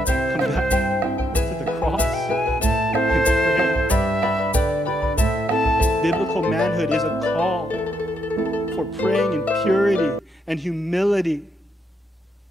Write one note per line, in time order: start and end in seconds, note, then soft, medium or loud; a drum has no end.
0.06 0.69 C3 medium
0.06 0.38 E4 medium
0.06 0.39 G4 medium
0.06 0.36 C5 medium
0.06 0.39 C5 medium
0.06 0.38 E5 medium
0.06 0.39 G5 medium
0.06 bombo low medium
0.06 shaker medium
0.39 0.90 G3 soft
0.39 0.91 C4 soft
0.39 0.55 E4 medium
0.39 0.91 E4 medium
0.39 0.55 C5 medium
0.39 0.48 C5 medium
0.39 0.55 E5 medium
0.39 0.55 G5 medium
0.39 bombo rim soft
0.46 0.55 A4 medium
0.53 0.70 E4 soft
0.53 1.03 C5 medium
0.53 0.71 C5 soft
0.53 0.71 G5 medium
0.53 bombo low medium
0.71 1.33 G2 medium
0.71 1.02 E4 medium
0.71 1.03 G4 medium
0.71 1.02 C5 medium
0.71 1.01 E5 medium
0.71 1.02 G5 medium
0.71 bombo low medium
0.71 shaker medium
1.02 1.28 G3 soft
1.02 1.28 C4 soft
1.02 1.18 E4 medium
1.02 1.29 E4 medium
1.02 1.18 C5 medium
1.02 1.18 E5 medium
1.02 1.17 G5 medium
1.02 bombo rim soft
1.18 1.34 E4 soft
1.18 1.35 C5 soft
1.18 1.34 G5 medium
1.18 bombo low soft
1.33 1.96 E3 medium
1.33 1.66 E4 medium
1.33 1.67 G#4 medium
1.33 1.66 B4 medium
1.33 1.65 E5 medium
1.33 1.67 G#5 medium
1.33 bombo low medium
1.33 shaker medium
1.65 2.17 B3 soft
1.65 2.17 E4 soft
1.65 1.82 E4 medium
1.65 2.17 G#4 medium
1.65 1.82 B4 medium
1.65 1.82 E5 medium
1.65 1.81 G#5 medium
1.65 bombo rim soft
1.82 1.98 E4 soft
1.82 1.97 B4 soft
1.82 1.98 G#5 medium
1.82 bombo low medium
1.97 2.60 B2 medium
1.97 2.29 E4 medium
1.97 2.30 G#4 medium
1.97 2.29 B4 medium
1.97 2.15 E5 medium
1.97 2.28 E5 medium
1.97 2.30 G#5 medium
1.97 bombo low medium
1.97 shaker loud
2.14 2.31 G5 medium
2.29 2.55 B3 soft
2.29 2.55 E4 soft
2.29 2.46 E4 medium
2.29 2.56 G#4 soft
2.29 2.45 B4 medium
2.29 2.46 E5 soft
2.29 2.61 G#5 medium
2.29 2.44 G#5 medium
2.46 2.60 E4 soft
2.46 2.61 B4 soft
2.46 2.61 G#5 soft
2.46 bombo low soft
2.61 3.24 A2 medium
2.61 2.92 E4 medium
2.61 2.93 A4 medium
2.61 2.94 C5 medium
2.61 2.92 E5 medium
2.61 2.93 A5 medium
2.61 2.96 A5 loud
2.61 bombo low medium
2.61 shaker loud
2.93 3.45 C4 medium
2.93 3.10 E4 medium
2.93 3.45 E4 soft
2.93 3.09 A4 medium
2.93 3.45 A4 soft
2.93 3.92 C5 loud
2.93 3.10 E5 soft
2.93 3.08 A5 medium
2.93 bombo rim soft
3.09 3.25 E4 soft
3.09 3.25 A4 soft
3.09 3.26 A5 soft
3.09 bombo low medium
3.26 3.88 E2 medium
3.26 3.58 E4 medium
3.26 3.58 A4 medium
3.26 3.58 C5 medium
3.26 3.58 E5 medium
3.26 3.58 A5 medium
3.26 bombo low medium
3.26 shaker loud
3.58 3.83 C4 soft
3.58 3.84 E4 soft
3.58 3.74 E4 medium
3.58 3.84 A4 soft
3.58 3.73 A4 medium
3.58 3.74 E5 medium
3.58 3.72 A5 medium
3.58 bombo rim soft
3.73 3.90 E4 soft
3.73 3.90 A4 soft
3.73 3.90 A5 soft
3.73 bombo low medium
3.90 4.52 G2 medium
3.90 4.22 G4 medium
3.90 4.21 B4 medium
3.90 4.21 D5 medium
3.90 4.54 E5 medium
3.90 4.21 G5 medium
3.90 4.22 B5 medium
3.90 bombo low medium
3.90 shaker medium
4.22 4.74 B3 soft
4.22 4.74 D4 soft
4.22 4.74 G4 soft
4.22 4.38 B4 medium
4.22 4.38 D5 medium
4.22 4.38 G5 medium
4.22 4.37 B5 medium
4.22 bombo rim soft
4.38 4.53 B4 soft
4.38 4.53 D5 medium
4.38 4.54 B5 medium
4.54 5.16 D3 medium
4.54 4.86 G4 medium
4.54 4.85 B4 medium
4.54 4.85 D5 medium
4.54 4.84 D5 medium
4.54 4.84 G5 medium
4.54 4.85 B5 medium
4.54 bombo low medium
4.54 shaker loud
4.85 5.12 B3 soft
4.85 5.12 D4 soft
4.85 5.12 G4 medium
4.85 5.02 B4 medium
4.85 5.01 D5 medium
4.85 5.16 D5 medium
4.85 5.01 G5 medium
4.85 5.01 B5 medium
5.02 5.17 B4 soft
5.02 5.18 D5 soft
5.02 5.18 B5 soft
5.02 bombo low medium
5.17 5.81 A2 medium
5.17 5.48 E4 medium
5.17 5.49 A4 medium
5.17 5.50 C5 medium
5.17 5.47 E5 medium
5.17 5.49 A5 medium
5.17 bombo low medium
5.17 shaker medium
5.49 6.01 C4 soft
5.49 5.65 E4 medium
5.49 6.01 E4 soft
5.49 5.65 A4 medium
5.49 6.02 A4 soft
5.49 5.65 E5 medium
5.49 5.64 A5 medium
5.49 6.10 A5 loud
5.49 bombo rim medium
5.65 5.79 E4 soft
5.65 5.79 A4 soft
5.65 5.79 A5 medium
5.65 bombo low medium
5.79 6.44 E2 medium
5.79 6.12 E4 medium
5.79 6.11 A4 medium
5.79 6.12 C5 medium
5.79 6.11 E5 medium
5.79 6.12 A5 medium
5.79 bombo low medium
5.79 shaker medium
6.12 6.40 C4 soft
6.12 6.29 E4 medium
6.12 6.40 E4 soft
6.12 6.43 F4 medium
6.12 6.28 A4 medium
6.12 6.40 A4 soft
6.12 6.29 E5 medium
6.12 6.27 A5 medium
6.12 bombo rim medium
6.29 6.46 E4 soft
6.29 6.44 A4 soft
6.29 6.45 A5 medium
6.43 7.69 A2 medium
6.43 6.50 A4 medium
6.43 6.48 C5 medium
6.59 6.91 B4 medium
6.59 6.93 D5 medium
6.91 7.23 C5 medium
6.91 7.25 E5 medium
7.09 7.71 A3 soft
7.09 7.71 C4 soft
7.09 7.71 E4 soft
7.23 7.40 B4 medium
7.23 7.41 D5 medium
7.39 7.69 A4 medium
7.39 7.70 C5 medium
7.70 8.97 E2 medium
7.70 7.80 E4 soft
7.70 7.77 A4 medium
7.78 7.85 A4 soft
7.86 7.92 A4 soft
7.93 7.98 A4 soft
7.99 8.06 A4 medium
8.08 8.15 A4 soft
8.16 8.22 A4 soft
8.23 8.29 A4 soft
8.30 8.37 A4 medium
8.36 8.98 A3 soft
8.36 8.99 C4 soft
8.36 8.99 E4 soft
8.36 8.44 A4 soft
8.45 8.52 A4 medium
8.53 8.62 A4 medium
8.68 8.80 F4 medium
8.68 8.77 A4 medium
8.99 10.19 A2 medium
8.99 9.17 A4 medium
8.99 9.14 C5 medium
9.15 9.47 B4 medium
9.15 9.49 D5 medium
9.47 9.94 C5 medium
9.47 9.97 E5 medium
9.64 10.19 A3 soft
9.64 10.19 C4 soft
9.64 10.19 E4 medium
9.95 10.19 B4 medium
9.95 10.19 D5 medium